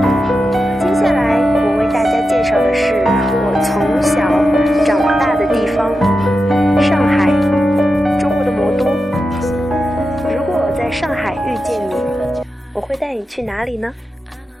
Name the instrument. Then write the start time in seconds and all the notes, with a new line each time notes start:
grand piano
0.03 C2 B5
0.29 B4
0.54 F#5
0.81 D4 E5
1.04 D5
1.29 D4 E5
1.55 D5
1.80 E5
2.05 F#5
2.30 E5
2.55 B3 D5
2.82 E5
3.06 C2 A#5
3.31 A#4
3.55 D#4 G5
3.80 D4 D#5
4.04 D#4 D5
4.29 D4 D#5
4.54 D#4 D5
4.79 D#5
5.00 F5 G5 A#5
5.07 D#6 G6
5.27 D#5
5.50 A#3 D5
5.76 D#5
6.01 G2 B5
6.26 B4
6.50 D4 F#5
6.77 C#4 D5
7.00 D4 C#5
7.27 C#4 D5
7.52 D4 C#5
7.78 D5
8.05 F#5
8.31 D5
8.57 B3 C#5
8.86 D5
9.13 E2 B5
9.43 B4
9.71 D#4 G#5
9.97 C#4 D#5
10.24 D#4 C#5
10.54 C#4 D#5
10.81 D#4 C#5
11.09 D#5
11.37 G#5
11.65 D#5
11.92 B3 C#5
12.20 D#5